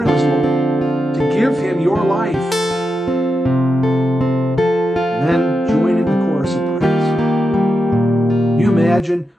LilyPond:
\new Staff \with { instrumentName = "Steel-string acoustic guitar" } { \time 6/8 \key f \mixolydian \tempo 4. = 54 << { <f c' f' a'>8 c'8 f'8 a'8 c'4 | g'16 a'16 f'4. a'4 | a'8 f'2~ f'8 | <g bes f' g'>8 bes4. f'4 | } \\ { d2~ d8 f8 | f4 c'8 c4 c'8 | f4 c'8 a8 g8 f8 | ees4 g8 bes,4 g8 | } >> }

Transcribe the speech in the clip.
Him as Lord, to give Him your life, and then join in the chorus of praise you imagine